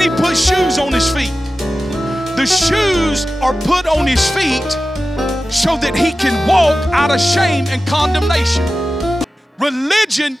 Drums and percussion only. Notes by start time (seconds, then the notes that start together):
0.24 hi-hat pedal, ride
0.44 kick, crash
0.78 ride
0.91 ride
1.25 hi-hat pedal, ride
1.46 ride
1.59 hi-hat pedal, ride
1.79 ride
1.92 ride
2.26 hi-hat pedal, ride
2.47 ride
2.59 ride
2.94 ride
3.27 ride
3.61 hi-hat pedal, ride
3.94 ride
4.15 kick, crash
4.28 hi-hat pedal
4.49 ride
4.62 ride
4.95 ride
5.29 hi-hat pedal, ride
5.49 ride
5.62 ride
5.96 ride
6.30 hi-hat pedal, ride
6.51 ride
6.64 ride
6.85 kick
6.98 ride
7.32 hi-hat pedal, ride
7.53 ride
7.66 hi-hat pedal, ride
7.87 snare, ride
7.99 ride
8.33 hi-hat pedal, ride
8.54 ride
8.67 ride
9.00 ride
9.21 snare, ride